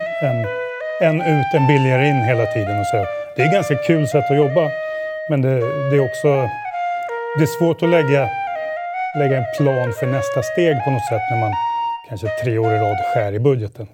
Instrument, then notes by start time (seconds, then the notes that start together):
recorder
0.06 E5
0.44 B4
0.81 D#5
1.02 E5
1.18 G5
1.56 A5
1.95 G5
2.30 D#5
2.67 F5
3.03 D5
3.39 F5
3.59 D5
3.96 D#5
4.12 F5
4.42 D5
4.50 D#5
5.60 C#5
5.98 D#5
6.27 F5
6.35 G#5
6.62 F#5 G#5
6.72 F5
7.09 A#4
7.82 A#4
8.19 G5
8.47 F5
8.55 D#5
8.77 F5
8.94 F#5
9.14 F5
9.30 D#5
9.38 F5
9.45 D#5
9.58 C#5
9.67 C5
9.87 A#4
9.96 D#5
10.04 C#5
10.42 D#5
10.71 F5
10.80 G#5
11.07 F5 F#5
11.12 F5
11.16 F#5
11.52 A#5
12.25 D#5
12.63 F5
12.91 F#5
12.99 F5
13.19 D#5